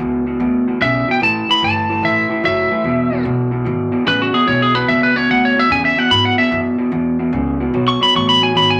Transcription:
0.00 upright bass C#2, clean electric guitar E2 B2
0.27 clean electric guitar E2 B2
0.40 upright bass D2, clean electric guitar E2 B2
0.68 clean electric guitar E2 B2
0.81 upright bass B1, clean electric guitar E2 C#3, lead electric guitar E5
1.08 clean electric guitar E2 B2, lead electric guitar G5, muted upright bass stroke
1.21 upright bass A1, clean electric guitar A2 E3, lead electric guitar A5
1.49 clean electric guitar A2 E3, lead electric guitar B5, muted upright bass stroke
1.62 upright bass G1, clean electric guitar A2 E3, lead electric guitar A5
1.89 clean electric guitar A2 E3
2.03 upright bass A1, clean electric guitar A2 E3, lead electric guitar E5
2.30 clean electric guitar A2 E3, muted upright bass stroke
2.43 upright bass F#1, clean electric guitar A2 F#3, lead electric guitar E5
2.71 clean electric guitar A2 E3, muted upright bass stroke
2.84 upright bass E1, clean electric guitar E2 B2
3.12 clean electric guitar E2 B2
3.25 upright bass B1, clean electric guitar E2 B2
3.51 clean electric guitar E2 B2
3.65 upright bass G#1, clean electric guitar E2 B2
3.92 clean electric guitar E2 B2, muted upright bass stroke
4.05 upright bass A1, clean electric guitar E2 C#3, lead electric guitar B4
4.22 lead electric guitar F#4
4.33 clean electric guitar E2 B2, lead electric guitar G#4, muted upright bass stroke
4.46 upright bass B1, clean electric guitar E2 B2, lead electric guitar C#5
4.62 lead electric guitar G#4
4.74 clean electric guitar E2 B2, lead electric guitar B4
4.88 upright bass C#2, clean electric guitar E2 B2, lead electric guitar E5
5.03 lead electric guitar B4
5.15 clean electric guitar E2 B2, lead electric guitar C#5
5.29 upright bass D2, clean electric guitar E2 B2, lead electric guitar F#5
5.45 lead electric guitar C#5
5.56 clean electric guitar E2 B2, lead electric guitar E5
5.70 clean electric guitar E2 C#3, upright bass E2, lead electric guitar G#5
5.85 lead electric guitar E5
5.97 clean electric guitar E2 B2, lead electric guitar F#5
6.10 clean electric guitar E2 B2, upright bass G#2, lead electric guitar B5
6.25 lead electric guitar F#5
6.38 clean electric guitar E2 B2, lead electric guitar E5, muted upright bass stroke
6.51 clean electric guitar E2 B2, upright bass F#2
6.78 clean electric guitar E2 B2, muted upright bass stroke
6.92 upright bass E2, clean electric guitar E2 B2
7.19 clean electric guitar E2 B2
7.33 upright bass C#2, clean electric guitar E2 C#3
7.60 clean electric guitar E2 B2
7.74 upright bass B1, clean electric guitar B2 F#3
7.88 lead electric guitar C#6
8.01 clean electric guitar B2 F#3, lead electric guitar B5
8.15 upright bass A1, clean electric guitar B2 F#3, lead electric guitar C#6
8.29 lead electric guitar B5
8.41 clean electric guitar B2 F#3, lead electric guitar G#5
8.54 upright bass G#1, clean electric guitar B2 F#3, lead electric guitar B5
8.70 lead electric guitar G#5

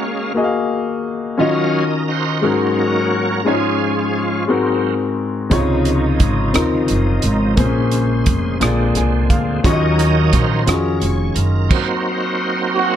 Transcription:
Already playing: tonewheel organ G#3 A#3 C#4 F5, grand piano A#3 F#4 G#4 F5
0.34 grand piano A#3 F#4 G#4 D#5
0.44 grand piano F5
1.38 grand piano D#3 C#4 F4 F#4 D#5, tonewheel organ F#3 C#4 A#4 D#5 F5
2.08 tonewheel organ D#4 F#4 C5
2.41 grand piano G#2 G#3 C#4 F#4 A#4, tonewheel organ F#3 A#3 C#4
2.79 tonewheel organ C#4 F#4 A#4
3.45 grand piano G#2 G#3 C#4 D#4 C#5, tonewheel organ F3 G#3 C#4 F4 G#4
3.53 grand piano F4
4.47 grand piano G#2 G#3 C4 F#4 A#4, tonewheel organ F#3 A#3 C4
5.50 upright bass C#2, grand piano C3 C#3 D#4 F4 C#5, tonewheel organ D#3 F3 D#4, kick, closed hi-hat
5.85 closed hi-hat
6.20 upright bass G#1, kick, closed hi-hat
6.53 upright bass D#2, grand piano C4 D#4 F4 A#4, cross-stick, closed hi-hat
6.88 upright bass F#1, closed hi-hat
7.22 upright bass G#1, closed hi-hat
7.56 upright bass A#1, grand piano A#2 A#3 C4 G#4 C5, tonewheel organ C#3 G#3, kick, closed hi-hat
7.60 grand piano C#4, tonewheel organ C5
7.91 closed hi-hat
8.26 upright bass F1, kick, closed hi-hat
8.60 upright bass A#1, grand piano A#2 A#3 F4 G#4 D5, tonewheel organ D3 G#3 C4, cross-stick, closed hi-hat
8.95 upright bass C2, grand piano G#5, cross-stick, closed hi-hat
9.30 upright bass D2, grand piano F5, kick, closed hi-hat
9.63 upright bass D#2, tonewheel organ D#3 F#3 C#4 D#4 A#4 D#5, grand piano D#3 C#4 F4 F#4 C#5, kick, closed hi-hat
9.73 grand piano D#5
9.99 closed hi-hat
10.32 upright bass A#1, tonewheel organ C5, kick, closed hi-hat
10.66 upright bass F2, grand piano C#4 F4 F#4 G#4, tonewheel organ A#4, cross-stick, closed hi-hat
11.00 upright bass F1, tonewheel organ C#5, closed hi-hat
11.35 upright bass F#1, tonewheel organ A#4, closed hi-hat
11.69 tonewheel organ F#3 A#3 C4 D#4 F#4 C5, kick, crash
12.75 horn section A#3 C4 F#4

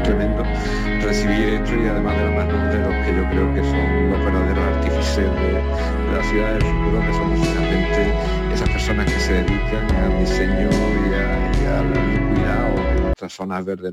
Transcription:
Already playing: clean electric guitar C#3 F#3 A#3 D#4, overdriven electric guitar D#4
0.03 sub bass G#1, clean electric guitar G#2, string machine G#4 D#5 F#5 C6
0.44 clean electric guitar A#3
0.64 sub bass D#1, clean electric guitar C4
0.85 clean electric guitar D#4
1.27 clean electric guitar C4
1.68 clean electric guitar D#3
2.09 sub bass D#2, clean electric guitar D#4
2.49 clean electric guitar C4
2.91 sub bass C2, clean electric guitar D#4
3.32 sub bass C#2, clean electric guitar C#3, string machine C#5 E5 B5
3.73 clean electric guitar B3
4.14 sub bass C#2, clean electric guitar E4
4.55 clean electric guitar B3
4.96 clean electric guitar G#3
5.37 sub bass C#2, clean electric guitar E4
5.78 sub bass B1, clean electric guitar B3
6.19 sub bass D#1, clean electric guitar E4
6.60 sub bass E1, clean electric guitar E3, string machine F#5, kick, floor tom
7.01 clean electric guitar E4
7.22 sub bass G#1, floor tom
7.43 clean electric guitar F#4, snare
7.63 clean electric guitar G#4
7.84 clean electric guitar E4
8.05 floor tom
8.25 clean electric guitar F#3
8.66 sub bass B1, clean electric guitar F#4, kick
8.87 clean electric guitar G#4
9.07 clean electric guitar E4, snare
9.28 floor tom
9.48 sub bass E1, clean electric guitar G#4, kick
9.89 sub bass F#1, clean electric guitar F#2, string machine F#4 C#5 E5, floor tom
10.31 clean electric guitar B3
10.51 floor tom
10.71 sub bass F#1, clean electric guitar E4, snare
11.13 clean electric guitar B3
11.33 floor tom
11.54 clean electric guitar C#3, kick, snare
11.95 sub bass F#1, clean electric guitar E4, high tom
12.16 high tom
12.36 sub bass E1, clean electric guitar B3, mid tom
12.77 sub bass B1, clean electric guitar E4, floor tom
12.98 floor tom

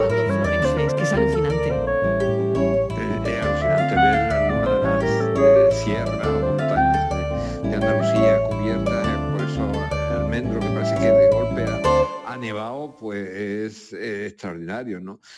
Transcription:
Already playing: clarinet A4
0.09 fingered electric bass A2, cuban tres E4, clarinet A#4
0.26 fingered electric bass G2, nylon-string guitar E3 G3 C#4 E4, clarinet C#5
0.44 fingered electric bass E2, cuban tres D5, clarinet D5
0.61 fingered electric bass D2, nylon-string guitar D3 A3 C4 F4, cuban tres D4
0.65 clarinet C5
0.77 clarinet A#4
0.88 fingered electric bass D3, clarinet C5
0.97 nylon-string guitar D3 A3 C4 F4, cuban tres F4, clarinet D5
1.14 fingered electric bass D2, nylon-string guitar A3 C4 F4, clarinet A#4
1.32 cuban tres A4, clarinet A4, muted nylon-string guitar stroke
1.49 fingered electric bass D2, clarinet A#4, cuban tres D5
1.68 nylon-string guitar D3 A3 C4 F4, clarinet C5
1.76 fingered electric bass A#1
1.87 clarinet C#5
2.02 fingered electric bass A1, nylon-string guitar E3 G3 C#4 E4
2.20 cuban tres G4
2.28 fingered electric bass A2
2.38 nylon-string guitar E3 G3 C#4 E4
2.54 fingered electric bass A1, nylon-string guitar G3 C#4 E4, cuban tres C#5
2.73 muted nylon-string guitar stroke
2.90 fingered electric bass A1, cuban tres E4
3.08 nylon-string guitar E3 G3 C#4 E4
3.16 fingered electric bass A1
3.25 cuban tres D5
3.42 fingered electric bass D2, nylon-string guitar D3 A3 C4 F4, cuban tres D4, clarinet D5
3.62 clarinet E5
3.68 fingered electric bass D3
3.78 nylon-string guitar D3 A3 C4 F4, cuban tres F4, clarinet F5
3.94 fingered electric bass D2, nylon-string guitar A3 C4 F4, clarinet F#5
4.13 cuban tres A4, clarinet F5, muted nylon-string guitar stroke
4.30 fingered electric bass D2, cuban tres D5, clarinet E5
4.48 nylon-string guitar D3 A3 C4 F4, clarinet D5
4.56 fingered electric bass A#1
4.66 clarinet C5
4.82 fingered electric bass A1, nylon-string guitar E3 G3 C#4 E4, clarinet C#5
5.00 cuban tres G4, clarinet A#4
5.08 fingered electric bass A2
5.18 nylon-string guitar E3 G3 C#4 E4, clarinet A4
5.35 fingered electric bass A1, nylon-string guitar G3 C#4 E4, clarinet G#4, cuban tres C#5
5.54 clarinet G4, muted nylon-string guitar stroke
5.70 fingered electric bass A1, cuban tres E4
5.88 nylon-string guitar E3 G3 C#4 E4
5.97 fingered electric bass A1
6.06 cuban tres D5
6.23 fingered electric bass D2, nylon-string guitar D3 A3 C4 F4, cuban tres D4, clarinet A4
6.42 clarinet C5
6.49 fingered electric bass D3
6.58 nylon-string guitar D3 A3 C4 F4, cuban tres F4, clarinet E5
6.75 fingered electric bass D2, nylon-string guitar A3 C4 F4, clarinet G5
6.93 cuban tres A4, muted nylon-string guitar stroke
7.10 fingered electric bass D2, cuban tres D5
7.29 nylon-string guitar D3 A3 C4 F4
7.36 fingered electric bass A#1
7.63 fingered electric bass A1, nylon-string guitar E3 G3 C#4 E4
7.81 cuban tres G4, clarinet C#5
7.89 fingered electric bass A2
7.99 nylon-string guitar E3 G3 C#4 E4, clarinet E5
8.16 fingered electric bass A1, nylon-string guitar G3 C#4 E4, cuban tres C#5
8.33 muted nylon-string guitar stroke
8.51 fingered electric bass A1, cuban tres E4
8.68 nylon-string guitar E3 G3 C#4 E4
8.76 fingered electric bass A1
8.86 cuban tres D5
9.03 fingered electric bass D2, nylon-string guitar D3 A3 C4 F4, cuban tres D4
9.29 fingered electric bass D3
9.38 nylon-string guitar D3 A3 C4 F4, cuban tres F4
9.55 fingered electric bass D2, nylon-string guitar A3 C4 F4
9.73 cuban tres A4, muted nylon-string guitar stroke
9.91 fingered electric bass D2, cuban tres D5
10.09 nylon-string guitar D3 A3 C4 F4
10.17 fingered electric bass D2
10.43 fingered electric bass A1, nylon-string guitar E3 G3 C#4 E4
10.61 cuban tres G4, clarinet C#5
10.70 fingered electric bass A2
10.79 nylon-string guitar E3 G3 C#4 E4, clarinet E5
10.96 fingered electric bass A1, nylon-string guitar G3 C#4 E4, cuban tres C#5
11.14 muted nylon-string guitar stroke
11.31 fingered electric bass A1, cuban tres E4
11.49 nylon-string guitar E3 G3 C#4 E4
11.57 fingered electric bass A1
11.67 cuban tres D5
11.84 fingered electric bass D2, nylon-string guitar D3 A3 C4 F4, cuban tres D4 A4 C5

